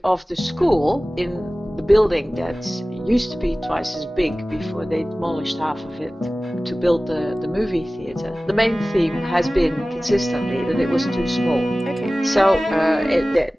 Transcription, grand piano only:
0, 0, Header, 1, 2, 480
1, 0, Start_track
1, 0, Tempo, 646552
1, 289, Time_signature, 6, 3, 24, 8
1, 9915, End_track
2, 0, Start_track
2, 0, Title_t, "Grand piano"
2, 0, Program_c, 0, 0
2, 284, Note_on_c, 0, 40, 36
2, 417, Control_c, 0, 64, 127
2, 527, Note_on_c, 0, 47, 29
2, 766, Note_on_c, 0, 52, 34
2, 1006, Note_on_c, 0, 56, 36
2, 1460, Note_off_c, 0, 47, 0
2, 1698, Note_off_c, 0, 40, 0
2, 1700, Note_off_c, 0, 52, 0
2, 1707, Note_off_c, 0, 56, 0
2, 1728, Note_on_c, 0, 47, 41
2, 1739, Control_c, 0, 64, 0
2, 1859, Control_c, 0, 64, 127
2, 1969, Note_on_c, 0, 54, 30
2, 2216, Note_on_c, 0, 59, 35
2, 2453, Note_on_c, 0, 63, 38
2, 2692, Note_on_c, 0, 78, 40
2, 2902, Note_off_c, 0, 54, 0
2, 2915, Note_off_c, 0, 78, 0
2, 2927, Note_on_c, 0, 75, 39
2, 3140, Note_off_c, 0, 47, 0
2, 3145, Note_off_c, 0, 59, 0
2, 3151, Note_off_c, 0, 63, 0
2, 3152, Note_off_c, 0, 75, 0
2, 3173, Note_on_c, 0, 45, 46
2, 3182, Control_c, 0, 64, 0
2, 3317, Control_c, 0, 64, 127
2, 3417, Note_on_c, 0, 54, 33
2, 3660, Note_on_c, 0, 57, 38
2, 3894, Note_on_c, 0, 61, 44
2, 4346, Note_off_c, 0, 54, 0
2, 4583, Note_off_c, 0, 45, 0
2, 4588, Note_off_c, 0, 57, 0
2, 4592, Note_off_c, 0, 61, 0
2, 4609, Note_on_c, 0, 47, 46
2, 4622, Control_c, 0, 64, 0
2, 4753, Control_c, 0, 64, 127
2, 4850, Note_on_c, 0, 54, 31
2, 5088, Note_on_c, 0, 63, 37
2, 5326, Note_on_c, 0, 66, 41
2, 5782, Note_off_c, 0, 54, 0
2, 6021, Note_off_c, 0, 47, 0
2, 6021, Note_off_c, 0, 63, 0
2, 6027, Note_off_c, 0, 66, 0
2, 6056, Note_on_c, 0, 52, 47
2, 6062, Control_c, 0, 64, 0
2, 6179, Control_c, 0, 64, 127
2, 6284, Note_off_c, 0, 52, 0
2, 6295, Note_on_c, 0, 52, 36
2, 6522, Note_off_c, 0, 52, 0
2, 6533, Note_on_c, 0, 52, 42
2, 6762, Note_off_c, 0, 52, 0
2, 6773, Note_on_c, 0, 52, 39
2, 6997, Note_off_c, 0, 52, 0
2, 7008, Note_on_c, 0, 52, 36
2, 7240, Note_off_c, 0, 52, 0
2, 7251, Note_on_c, 0, 52, 36
2, 7484, Note_off_c, 0, 52, 0
2, 7490, Note_on_c, 0, 47, 47
2, 7501, Control_c, 0, 64, 0
2, 7647, Control_c, 0, 64, 127
2, 7731, Note_on_c, 0, 54, 38
2, 7957, Note_off_c, 0, 47, 0
2, 7968, Note_on_c, 0, 47, 44
2, 8194, Note_off_c, 0, 54, 0
2, 8205, Note_on_c, 0, 54, 41
2, 8435, Note_off_c, 0, 47, 0
2, 8446, Note_on_c, 0, 47, 41
2, 8679, Note_off_c, 0, 54, 0
2, 8690, Note_on_c, 0, 54, 37
2, 8913, Note_off_c, 0, 47, 0
2, 8922, Note_off_c, 0, 54, 0
2, 8931, Note_on_c, 0, 57, 49
2, 8939, Control_c, 0, 64, 0
2, 9088, Control_c, 0, 64, 127
2, 9162, Note_off_c, 0, 57, 0
2, 9173, Note_on_c, 0, 57, 37
2, 9395, Note_off_c, 0, 57, 0
2, 9406, Note_on_c, 0, 57, 45
2, 9635, Note_off_c, 0, 57, 0
2, 9646, Note_on_c, 0, 57, 41
2, 9876, Note_off_c, 0, 57, 0
2, 9887, Note_on_c, 0, 57, 40
2, 9915, Note_off_c, 0, 57, 0
2, 9915, End_track
0, 0, End_of_file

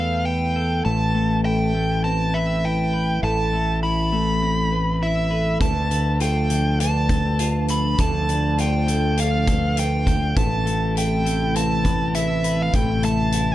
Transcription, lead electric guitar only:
0, 0, Header, 1, 2, 480
1, 0, Start_track
1, 0, Key_signature, 0, "minor"
1, 0, Tempo, 594648
1, 689, Time_signature, 4, 2, 24, 8
1, 10932, End_track
2, 0, Start_track
2, 0, Title_t, "Lead electric guitar"
2, 0, Program_c, 0, 29
2, 0, Note_on_c, 0, 77, 68
2, 204, Note_on_c, 0, 79, 65
2, 226, Note_off_c, 0, 77, 0
2, 681, Note_off_c, 0, 79, 0
2, 685, Note_on_c, 0, 81, 67
2, 1135, Note_off_c, 0, 81, 0
2, 1172, Note_on_c, 0, 79, 73
2, 1644, Note_off_c, 0, 79, 0
2, 1647, Note_on_c, 0, 81, 74
2, 1889, Note_on_c, 0, 76, 58
2, 1896, Note_off_c, 0, 81, 0
2, 2137, Note_off_c, 0, 76, 0
2, 2139, Note_on_c, 0, 79, 65
2, 2582, Note_off_c, 0, 79, 0
2, 2615, Note_on_c, 0, 81, 73
2, 3060, Note_off_c, 0, 81, 0
2, 3091, Note_on_c, 0, 83, 77
2, 4057, Note_on_c, 0, 76, 55
2, 4079, Note_off_c, 0, 83, 0
2, 4501, Note_off_c, 0, 76, 0
2, 4529, Note_on_c, 0, 81, 63
2, 5015, Note_off_c, 0, 81, 0
2, 5019, Note_on_c, 0, 79, 68
2, 5489, Note_off_c, 0, 79, 0
2, 5492, Note_on_c, 0, 81, 72
2, 6219, Note_on_c, 0, 83, 62
2, 6231, Note_off_c, 0, 81, 0
2, 6457, Note_on_c, 0, 81, 72
2, 6460, Note_off_c, 0, 83, 0
2, 6944, Note_off_c, 0, 81, 0
2, 6947, Note_on_c, 0, 79, 64
2, 7425, Note_on_c, 0, 77, 61
2, 7431, Note_off_c, 0, 79, 0
2, 7905, Note_on_c, 0, 79, 62
2, 7910, Note_off_c, 0, 77, 0
2, 8369, Note_off_c, 0, 79, 0
2, 8372, Note_on_c, 0, 81, 63
2, 8860, Note_off_c, 0, 81, 0
2, 8863, Note_on_c, 0, 79, 68
2, 9333, Note_off_c, 0, 79, 0
2, 9336, Note_on_c, 0, 81, 72
2, 9807, Note_on_c, 0, 76, 65
2, 9825, Note_off_c, 0, 81, 0
2, 10177, Note_off_c, 0, 76, 0
2, 10189, Note_on_c, 0, 77, 60
2, 10294, Note_off_c, 0, 77, 0
2, 10294, Note_on_c, 0, 79, 61
2, 10529, Note_off_c, 0, 79, 0
2, 10532, Note_on_c, 0, 81, 64
2, 10932, Note_off_c, 0, 81, 0
2, 10932, End_track
0, 0, End_of_file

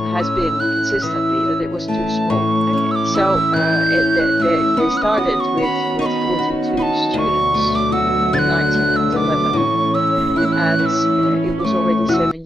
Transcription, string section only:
0, 0, Header, 1, 2, 480
1, 0, Start_track
1, 0, Key_signature, 3, "major"
1, 0, Tempo, 828729
1, 1320, Time_signature, 6, 3, 24, 8
1, 2763, Tempo, 802139
1, 3723, Tempo, 773196
1, 4683, Tempo, 811908
1, 5643, Tempo, 848656
1, 7210, End_track
2, 0, Start_track
2, 0, Title_t, "String section"
2, 0, Program_c, 0, 48
2, 1332, Note_on_c, 0, 45, 53
2, 1333, Note_on_c, 0, 61, 60
2, 1335, Note_on_c, 0, 52, 56
2, 2754, Note_off_c, 0, 45, 0
2, 2756, Note_off_c, 0, 52, 0
2, 2771, Note_on_c, 0, 59, 62
2, 2772, Note_on_c, 0, 51, 67
2, 4183, Note_off_c, 0, 61, 0
2, 4190, Note_off_c, 0, 59, 0
2, 4191, Note_off_c, 0, 51, 0
2, 4205, Note_on_c, 0, 47, 68
2, 4206, Note_on_c, 0, 54, 81
2, 4211, Note_on_c, 0, 38, 76
2, 5630, Note_off_c, 0, 47, 0
2, 5630, Note_off_c, 0, 54, 0
2, 5633, Note_off_c, 0, 38, 0
2, 5636, Note_on_c, 0, 52, 60
2, 5637, Note_on_c, 0, 61, 75
2, 5638, Note_on_c, 0, 45, 66
2, 7064, Note_off_c, 0, 52, 0
2, 7064, Note_off_c, 0, 61, 0
2, 7065, Note_off_c, 0, 45, 0
2, 7079, Note_on_c, 0, 47, 52
2, 7081, Note_on_c, 0, 40, 59
2, 7086, Note_on_c, 0, 54, 66
2, 7210, Note_off_c, 0, 40, 0
2, 7210, Note_off_c, 0, 47, 0
2, 7210, Note_off_c, 0, 54, 0
2, 7210, End_track
0, 0, End_of_file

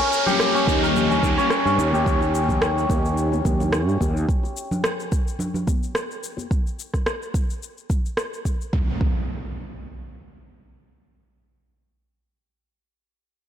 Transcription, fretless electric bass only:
0, 0, Header, 1, 2, 480
1, 0, Start_track
1, 0, Tempo, 555556
1, 1779, Time_signature, 4, 2, 24, 8
1, 11651, End_track
2, 0, Start_track
2, 0, Title_t, "Fretless electric bass"
2, 0, Program_c, 0, 35
2, 581, Note_on_c, 0, 39, 93
2, 1033, Note_off_c, 0, 39, 0
2, 1060, Note_on_c, 0, 39, 85
2, 1171, Note_off_c, 0, 39, 0
2, 1429, Note_on_c, 0, 43, 85
2, 1521, Note_off_c, 0, 43, 0
2, 1536, Note_on_c, 0, 39, 78
2, 2470, Note_off_c, 0, 39, 0
2, 2502, Note_on_c, 0, 39, 86
2, 2953, Note_off_c, 0, 39, 0
2, 2981, Note_on_c, 0, 39, 66
2, 3346, Note_off_c, 0, 39, 0
2, 3346, Note_on_c, 0, 43, 87
2, 3440, Note_off_c, 0, 43, 0
2, 3462, Note_on_c, 0, 39, 90
2, 3667, Note_off_c, 0, 39, 0
2, 11651, End_track
0, 0, End_of_file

